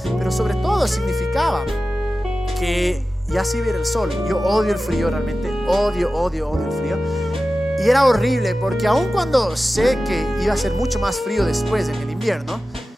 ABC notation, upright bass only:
X:1
M:4/4
L:1/8
Q:"Swing" 1/4=74
K:Ebm
V:1 name="Upright bass" clef=bass
=B,,,4 ^F,,,4 | B,,,4 F,,,4 | E,,4 B,,,4 | F,,,3 z B,,,3 z |]